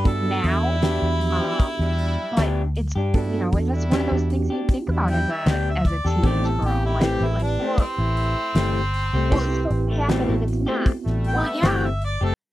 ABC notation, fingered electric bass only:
X:1
M:4/4
L:1/16
Q:1/4=78
K:Em
V:1 name="Fingered electric bass" clef=bass
G,,2 E,,3 E,,2 z2 E,,2 z D,,3 G,,- | G,,2 E,,3 E,,2 z2 E,,2 z D,,3 E,, | A,,,2 A,,,3 A,,,2 z2 A,,,2 z G,,,3 C,,- | C,,2 A,,,3 A,,,2 z2 A,,,2 z G,,,3 F,,, |]